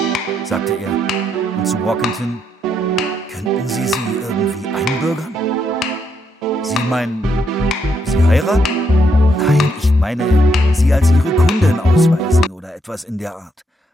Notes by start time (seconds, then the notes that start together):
Already playing: G3 B3 E4 G4
0.15 finger snap
0.27 G3 B3 E4 G4
0.51 G3 B3 E4 G4
0.85 G3 B3 E4 G4
1.09 finger snap
1.33 F#3 A3 D4 F#4
2.04 finger snap
2.63 F#3 A3 D4 F#4
2.98 finger snap
3.45 G3 B3 E4 G4
3.69 G3 B3 E4 G4
3.93 finger snap
4.05 G3 B3 E4 F#4
4.29 G3 B3 E4 G4
4.64 G3 B3 E4 G4
4.87 finger snap
5.34 A3 C4 E4 A4
5.82 finger snap
6.42 A3 C4 E4 A4
6.76 finger snap
7.23 E1 G3 B3 E4 G4
7.47 G3 B3 E4 G4
7.60 E1
7.71 finger snap
7.83 G1 G3 B3 E4 G4
8.07 E1 G3 B3 E4 G4
8.18 E2
8.41 G3 B3 E4 G4
8.54 B1
8.65 finger snap
8.89 D2 F#3 A3 D4 F#4
9.12 D2
9.48 D3
9.60 finger snap
9.83 D2
10.19 F#3 A3 D4 F#4
10.30 D2
10.54 D2, finger snap
10.77 D2
11.01 E2 G3 B3 E4 G4
11.25 G3 B3 E4 F#4
11.38 E2
11.49 finger snap
11.61 G2 G3 B3 E4 G4
11.85 E2 G3 B3 E4 F#4
11.96 E3
12.19 G3 B3 E4 F#4
12.32 E2
12.43 finger snap